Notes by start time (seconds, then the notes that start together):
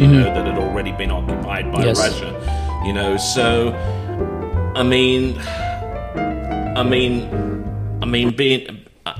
Already playing: F4 A4 D5
0.02 D2
0.25 A4 C5 F5
0.36 C2 F3 A3 C4 E4
0.50 F5
0.60 B4 D5 G5
0.70 G1
1.05 B1
1.27 C2 E3 G3 B3 D4
1.40 C2
1.65 F4
1.75 E2 G4
1.96 E3 G3 B3 D4 A#4
2.10 B1 B4
2.34 D5
2.44 D2 G5
2.69 B5
2.79 F#2 A5
3.03 G#5
3.13 A2 F#5
3.35 D#3 G3 A3 C4 F5
3.48 F2 D#5
3.73 C5
3.83 G2 A4
4.08 F4
4.18 E2 E3 G3 B3 D4 G4
4.42 A4
4.53 F2 B4
4.75 C5, muted upright bass stroke
4.88 E2 B4
5.11 muted upright bass stroke
5.23 D2
5.47 E5
5.58 G1 F5
5.82 A4
5.91 A#1 C#5
5.95 D5
6.14 E3 G#3 A#3 D#4 F5
6.27 C2 E5
6.49 E3 G#3 A#3 D#4 F#5
6.63 G#1 E5
6.78 D#5
6.83 G3 G#3 A#3 C4
6.90 A#4
6.97 F1
7.31 G1 G3 G#3 A#3 D#4
7.66 G#1
8.01 A#1
8.23 F3 A3 C4 E4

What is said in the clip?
you know, that had already been occupied by Yes. Russia. You know, so I mean, I mean, I mean, being,